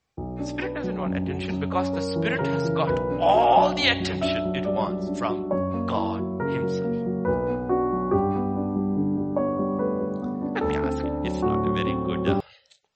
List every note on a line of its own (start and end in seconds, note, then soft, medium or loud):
0.17 1.46 B1 soft
0.39 0.75 D4 soft
0.62 0.97 B4 soft
0.84 1.19 F#3 soft
1.06 1.41 F#2 soft
1.27 1.50 F#3 soft
1.49 2.85 F#2 soft
1.72 2.08 C#4 soft
1.93 2.31 A#4 soft
2.16 2.56 E3 soft
2.39 2.79 C#3 soft
2.39 2.87 A#4 medium
2.64 2.88 E3 soft
2.87 5.48 B1 soft
2.87 4.20 B4 medium
3.11 3.46 D4 soft
3.33 3.68 F#4 soft
3.56 3.91 F#3 soft
3.78 4.13 F#2 soft
4.00 4.34 F#3 soft
4.21 4.56 D4 soft
4.21 4.65 E5 medium
4.45 4.79 F#3 soft
4.64 4.87 G3 soft
4.64 5.52 D5 soft
4.87 5.22 F#3 soft
5.08 5.43 D4 soft
5.29 5.51 F#4 soft
5.51 7.24 F#2 soft
5.51 6.40 C#5 medium
5.74 6.09 A#3 soft
5.96 6.31 E4 soft
6.19 6.54 F#3 soft
6.40 6.76 C#3 soft
6.40 7.27 A#4 medium
6.62 6.97 F#3 soft
6.84 7.19 A#3 soft
7.06 7.28 F#3 soft
7.25 8.10 B1 soft
7.25 7.69 B4 medium
7.48 7.83 B3 soft
7.69 8.04 D4 soft
7.69 8.12 F#4 medium
7.92 8.13 F#3 soft
8.11 10.59 G2 soft
8.11 9.37 G4 medium
8.36 8.68 B3 soft
8.56 8.88 D4 soft
8.76 9.09 G3 soft
8.96 9.30 D3 soft
9.17 9.50 G3 soft
9.36 9.71 B3 soft
9.36 9.79 C#5 medium
9.59 9.92 G3 soft
9.79 10.01 A3 soft
9.79 10.62 B4 soft
10.00 10.34 G3 soft
10.22 10.55 B3 soft
10.42 10.63 D4 soft
10.61 12.24 D2 soft
10.61 11.44 A4 medium
10.83 11.16 C4 soft
11.03 11.37 D4 soft
11.24 11.57 F#3 soft
11.42 11.78 A2 soft
11.42 12.27 F#4 medium
11.65 11.99 F#3 soft
11.86 12.20 C4 soft
12.06 12.28 F#3 soft
12.27 12.40 G2 soft
12.27 12.40 G4 soft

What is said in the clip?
spirit doesn't want attention because the spirit has got all the attention it wants from God himself. Let me ask you, it's not a very good, uh,